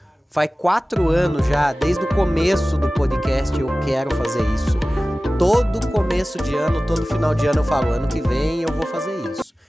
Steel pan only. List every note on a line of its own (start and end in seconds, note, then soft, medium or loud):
0.96 1.08 E5 medium
1.39 1.51 C5 medium
1.82 1.94 D5 medium
1.96 2.08 C5 medium
2.10 2.23 D5 medium
2.53 2.66 D5 medium
2.82 2.94 D5 medium
3.11 3.23 C5 medium
3.25 3.37 E5 loud
3.68 3.80 C5 medium
4.11 4.23 D5 medium
4.25 4.37 C5 medium
4.39 4.52 D5 loud
4.82 4.94 D5 medium
4.97 5.09 G4 medium
5.25 5.37 A4 medium
5.54 5.66 E5 medium
5.97 6.09 C5 medium
6.39 6.51 D5 medium
6.54 6.66 C5 medium
6.68 6.80 D5 medium
7.11 7.23 D5 medium
7.39 7.51 D5 medium
7.68 7.80 C5 medium
7.82 7.94 E5 loud
8.25 8.37 C5 medium
8.68 8.80 D5 medium
8.82 8.94 C5 medium
8.96 9.08 D5 medium
9.39 9.42 C5 medium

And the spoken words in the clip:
Faz quatro anos já, desde o começo do podcast eu quero fazer isso. Todo começo de ano, todo final de ano eu falo, ano que vem eu vou fazer isso.